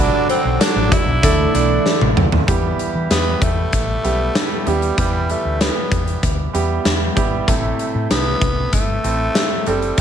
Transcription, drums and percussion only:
0.29 closed hi-hat medium
0.61 snare loud
0.61 closed hi-hat medium
0.61 tambourine medium
0.92 kick loud
0.92 closed hi-hat medium
1.23 kick medium
1.23 closed hi-hat medium
1.55 closed hi-hat medium
1.86 snare medium
2.01 high tom medium
2.17 mid tom loud
2.32 floor tom medium
2.48 kick medium
2.48 closed hi-hat medium
2.79 closed hi-hat medium
3.11 snare medium
3.11 closed hi-hat medium
3.42 kick medium
3.42 closed hi-hat medium
3.73 kick medium
3.73 closed hi-hat medium
4.05 closed hi-hat medium
4.35 snare loud
4.35 closed hi-hat medium
4.67 closed hi-hat medium
4.82 closed hi-hat soft
4.98 kick loud
4.98 closed hi-hat medium
5.30 closed hi-hat medium
5.61 snare medium
5.61 closed hi-hat medium
5.92 kick medium
5.92 closed hi-hat medium
6.08 closed hi-hat soft
6.23 kick medium
6.23 closed hi-hat medium
6.55 closed hi-hat medium
6.85 snare loud
6.85 closed hi-hat medium
7.17 kick medium
7.17 closed hi-hat medium
7.48 kick loud
7.48 closed hi-hat medium
7.79 closed hi-hat medium
8.11 snare loud
8.11 closed hi-hat medium
8.41 kick medium
8.41 closed hi-hat medium
8.73 kick medium
8.73 closed hi-hat medium
9.04 closed hi-hat medium
9.35 snare loud
9.35 closed hi-hat medium
9.66 closed hi-hat medium
9.82 closed hi-hat soft
9.98 closed hi-hat medium

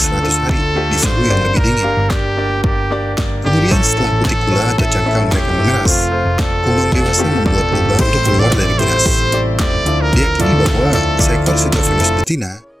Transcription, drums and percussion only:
0.49 kick medium
1.03 kick medium
1.03 snare loud
1.03 clap medium
1.57 kick medium
2.10 kick medium
2.10 snare medium
2.10 clap medium
2.64 kick loud
3.18 kick loud
3.18 snare loud
3.18 clap medium
3.71 kick medium
4.25 kick medium
4.25 snare medium
4.25 clap medium
4.78 kick medium
5.32 kick loud
5.32 snare medium
5.32 clap medium
5.85 kick medium
6.39 kick medium
6.39 snare medium
6.39 clap medium
6.92 kick medium
6.92 snare soft
7.06 snare soft
7.19 high tom medium
7.32 high tom soft
7.46 kick medium
7.46 mid tom medium
7.59 mid tom medium
7.72 floor tom medium
7.86 floor tom medium
7.99 kick medium
7.99 closed hi-hat medium
7.99 crash medium
8.25 closed hi-hat medium
8.25 floor tom medium
8.52 kick loud
8.52 snare loud
8.52 clap medium
8.52 closed hi-hat medium
8.79 closed hi-hat medium
8.79 floor tom medium
9.06 kick loud
9.06 closed hi-hat medium
9.32 snare soft
9.32 closed hi-hat medium
9.59 kick loud
9.59 snare loud
9.59 clap loud
9.59 closed hi-hat medium
9.73 floor tom medium
9.86 closed hi-hat medium
10.13 kick loud
10.13 closed hi-hat medium
10.40 closed hi-hat medium
10.40 floor tom medium
10.66 kick loud
10.66 snare loud
10.66 clap medium
10.66 closed hi-hat medium
10.93 closed hi-hat medium
10.93 floor tom medium
11.19 kick loud
11.19 closed hi-hat medium
11.46 snare soft
11.46 closed hi-hat medium
11.73 kick loud
11.73 snare loud
11.73 clap medium
11.73 closed hi-hat medium
11.86 floor tom medium
12.00 closed hi-hat medium

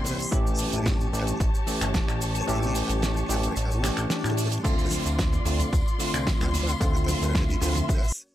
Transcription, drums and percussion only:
0.05 open hi-hat medium
0.05 shaker loud
0.19 closed hi-hat medium
0.19 shaker medium
0.32 kick loud
0.32 closed hi-hat medium
0.32 shaker medium
0.47 shaker soft
0.58 open hi-hat loud
0.58 shaker medium
0.72 closed hi-hat medium
0.72 shaker medium
0.86 kick loud
0.86 snare loud
0.86 closed hi-hat medium
0.86 shaker medium
1.00 shaker soft
1.13 open hi-hat medium
1.13 shaker medium
1.27 closed hi-hat medium
1.27 shaker medium
1.40 kick loud
1.40 closed hi-hat medium
1.40 shaker medium
1.55 shaker soft
1.67 open hi-hat loud
1.67 shaker medium
1.81 finger snap medium
1.81 closed hi-hat medium
1.81 shaker medium
1.94 kick loud
1.94 snare loud
1.94 closed hi-hat medium
1.94 shaker medium
2.08 finger snap medium
2.08 shaker soft
2.21 open hi-hat loud
2.21 shaker medium
2.35 closed hi-hat medium
2.35 shaker medium
2.48 closed hi-hat medium
2.48 shaker medium
2.63 shaker soft
2.75 open hi-hat loud
2.75 shaker loud
2.89 closed hi-hat medium
2.89 shaker soft
3.02 snare loud
3.02 closed hi-hat medium
3.02 shaker medium
3.17 shaker soft
3.29 open hi-hat loud
3.29 shaker medium
3.43 closed hi-hat medium
3.43 shaker soft
3.56 closed hi-hat medium
3.56 shaker medium
3.71 shaker soft
3.84 finger snap medium
3.84 open hi-hat loud
3.84 shaker medium
3.97 finger snap medium
3.97 closed hi-hat medium
3.97 shaker medium
4.10 snare loud
4.10 closed hi-hat medium
4.10 shaker medium
4.24 finger snap medium
4.24 shaker soft
4.37 open hi-hat loud
4.37 shaker medium
4.52 closed hi-hat medium
4.52 shaker medium
4.64 kick loud
4.64 closed hi-hat medium
4.64 crash medium
4.64 tambourine medium
4.64 shaker medium
4.79 tambourine soft
4.79 shaker soft
4.91 open hi-hat loud
4.91 high conga loud
4.91 shaker medium
5.06 closed hi-hat medium
5.06 tambourine medium
5.06 shaker medium
5.19 kick loud
5.19 snare loud
5.19 closed hi-hat medium
5.19 tambourine medium
5.19 shaker medium
5.32 tambourine soft
5.32 low conga medium
5.32 shaker soft
5.45 open hi-hat loud
5.45 shaker medium
5.59 closed hi-hat medium
5.59 tambourine medium
5.59 high conga medium
5.59 low conga medium
5.59 shaker soft
5.73 kick loud
5.73 closed hi-hat medium
5.73 tambourine medium
5.73 shaker medium
5.86 tambourine soft
5.86 shaker soft
6.00 open hi-hat loud
6.00 shaker medium
6.14 finger snap medium
6.14 closed hi-hat medium
6.14 tambourine medium
6.14 shaker soft
6.27 kick loud
6.27 snare loud
6.27 closed hi-hat medium
6.27 tambourine medium
6.27 shaker medium
6.41 finger snap medium
6.41 tambourine soft
6.41 high conga loud
6.41 shaker soft
6.54 open hi-hat loud
6.54 low conga medium
6.54 shaker medium
6.67 closed hi-hat medium
6.67 tambourine medium
6.67 shaker soft
6.81 kick loud
6.81 closed hi-hat medium
6.81 tambourine medium
6.81 shaker medium
6.94 tambourine soft
6.94 shaker soft
7.08 open hi-hat loud
7.08 high conga medium
7.08 shaker medium
7.22 closed hi-hat medium
7.22 tambourine medium
7.22 shaker soft
7.35 kick loud
7.35 snare loud
7.35 closed hi-hat medium
7.35 tambourine medium
7.35 shaker medium
7.48 tambourine soft
7.48 low conga medium
7.48 shaker soft
7.62 open hi-hat loud
7.62 shaker medium
7.75 closed hi-hat medium
7.75 tambourine medium
7.75 high conga medium
7.75 low conga medium
7.75 shaker medium
7.89 kick loud
7.89 closed hi-hat medium
7.89 tambourine medium
7.89 shaker medium
8.02 tambourine soft
8.02 shaker soft

